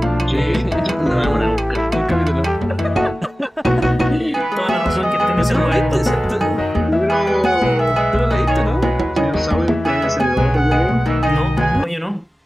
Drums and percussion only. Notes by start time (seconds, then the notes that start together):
0.02 high conga, high timbale
0.20 high timbale, claves
0.37 high conga
0.54 high conga, high timbale
0.72 high timbale
0.89 high conga, low conga, high timbale, claves
1.07 high conga
1.24 high conga, high timbale, low timbale
1.58 high conga, high timbale, claves
1.75 high conga, high timbale
1.92 high conga, high timbale, claves
2.10 high conga
2.27 high timbale
2.44 high conga, high timbale, claves
2.62 high conga, low timbale
2.79 high conga, high timbale
2.96 high conga, high timbale, claves
3.65 high conga, high timbale, claves
3.82 high conga, high timbale, claves
3.99 high conga, high timbale, claves
4.34 high conga, low agogo, claves
4.52 high conga, low agogo
4.69 high conga, low agogo, claves
4.86 high conga
5.03 high conga, low agogo
5.20 high conga, low agogo, claves
5.37 high conga
5.55 high conga, low agogo
5.72 high conga, low agogo, claves
5.89 high conga
6.06 high conga, low agogo
6.24 high conga
6.40 high conga, low conga, low agogo, claves
6.58 high conga
6.75 high conga, low timbale, low agogo
6.92 high conga
7.10 high conga, low agogo, claves
7.27 high conga, low agogo
7.44 high conga, low agogo, claves
7.61 high conga
7.79 high conga, low agogo
7.96 high conga, low agogo, claves
8.13 high conga
8.31 high conga, low agogo
8.47 high conga, low agogo, claves
8.65 high conga
8.83 high conga, high timbale, low agogo
9.00 high timbale
9.16 high conga, low conga, high timbale, low agogo, claves
9.34 high conga, low conga, low timbale
9.50 high conga, low timbale, low agogo
9.68 high conga, low timbale
9.85 high conga, low agogo, claves
10.02 high conga, low agogo
10.20 high conga, low agogo, claves
10.37 high conga
10.54 high conga, low agogo
10.71 high conga, low agogo, claves
10.89 high conga
11.06 high conga, low agogo
11.23 high conga, low agogo, claves
11.41 high conga
11.57 high conga, low agogo
11.75 high conga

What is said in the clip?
¿qué? Eh, Me voy a no. buscar. Un capítulo. Toda la razón que esté en ese tú lo lugar entonces. Tú, No, pero tú lo leíste, ¿no? señor Sawi, ¿usted se vio Tokyo Ghoul? No, no, yo no.